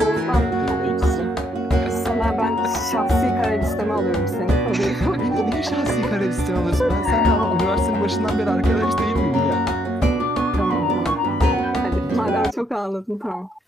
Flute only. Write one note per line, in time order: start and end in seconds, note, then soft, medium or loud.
0.00 0.35 E4 loud
0.33 1.54 F#4 medium
2.05 2.11 F#5 medium
2.10 2.31 E5 medium
2.30 2.40 F#5 medium
2.40 2.76 A#5 medium
2.75 2.99 B5 medium
2.97 3.10 G5 medium
3.09 3.44 F#5 medium
3.44 3.50 F#5 medium
3.49 3.69 E5 medium
3.67 3.81 D5 medium
3.79 3.98 C#5 medium
3.96 4.31 B4 medium
4.32 4.48 A#4 medium
4.51 4.66 B4 medium
5.18 5.29 B5 medium
5.30 5.43 G5 medium
5.41 5.54 F#5 medium
5.52 5.69 E5 medium
5.70 6.52 D5 medium
6.89 7.07 B5 medium
7.05 7.38 A#5 loud
7.38 7.44 C#6 medium
7.43 8.23 A#5 medium
8.82 9.17 C#6 medium
9.16 9.32 B5 medium
9.33 9.81 A#5 medium
10.19 10.38 D6 medium
10.36 10.49 C#6 medium
10.48 10.59 D6 medium
10.59 10.72 C#6 loud
10.70 10.84 B5 medium
10.83 10.95 A#5 medium
10.93 11.05 B5 medium
11.06 11.16 C#6 loud
11.17 11.30 A#5 medium
11.28 11.42 B5 medium
11.41 11.54 A#5 medium
11.53 11.87 F#5 medium
12.28 12.47 G5 medium
12.45 12.52 F#5 loud